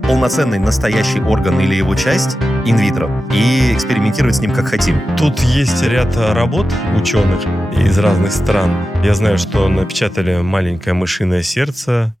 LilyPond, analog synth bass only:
\new Staff \with { instrumentName = "Analog synth bass" } { \clef bass \time 4/4 \key c \minor \tempo 4 = 101 c,8 c8 c,8 c8 c,8 c8 c,8 c8 | c,8 c8 c,8 c8 c,8 c8 c,8 c8 | f,,8 f,8 f,,8 f,8 f,,8 f,8 f,,8 f,8 | f,,8 f,8 f,,8 f,8 f,,8 f,8 f,,8 f,8 |
c,8 r2. r8 | }